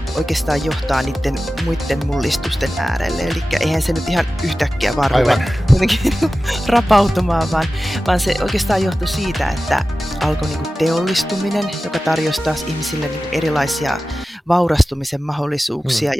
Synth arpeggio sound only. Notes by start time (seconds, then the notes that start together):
0.07 G3
0.18 C5
0.29 C3
0.39 C4
0.50 C4
0.61 A#3
0.72 G3
0.83 C5
0.93 C3
1.04 C4
1.15 C4
1.26 A#3
1.37 G3
1.47 C5
1.58 C3
1.69 C4
1.80 C4
1.91 A#3
2.01 C4
2.12 F5
2.23 F3
2.34 F4
2.45 F4
2.55 D#4
2.66 C4
2.77 F5
2.88 F3
2.99 F4
3.09 F4
3.20 D#4
3.31 C4
3.42 F5
3.52 F3
3.63 F4
3.74 F4
3.85 D#4
3.96 C4
4.06 F5
4.17 F3
4.28 F4
4.39 F4
4.50 D#4
4.60 C4
4.71 F5
4.82 C5
4.93 D#4
5.04 C4
5.14 F5
5.25 G#4
5.36 C4
5.47 G3
5.57 F3
5.68 D3
5.79 G4
5.90 G2
6.01 G3
6.11 G3
6.22 F3
6.33 D3
6.44 G4
6.55 G2
6.65 G3
6.76 G3
6.87 F3
6.98 D3
7.08 G4
7.19 G2
7.30 G3
7.41 G3
7.52 F3
7.62 D3
7.73 G4
7.84 G2
7.95 G3
8.06 G3
8.16 F3
8.27 D3
8.38 G4
8.49 G2
8.60 G3
8.70 G3
8.81 F3
8.92 A#3
9.03 D#5
9.14 D#3
9.24 D#4
9.35 D#4
9.46 D4
9.57 A#3
9.67 D#5
9.78 D#3
9.89 D#4
10.00 D#4
10.11 D4
10.21 A#3
10.32 D#5
10.43 D#3
10.54 D#4
10.65 D#4
10.75 D4
10.86 A#3
10.97 D#5
11.08 D#3
11.19 D#4
11.29 D#4
11.40 D4
11.51 A#3
11.62 D#5
11.73 D#3
11.83 D#4
11.94 D#4
12.05 D4
12.16 A#3
12.27 D#5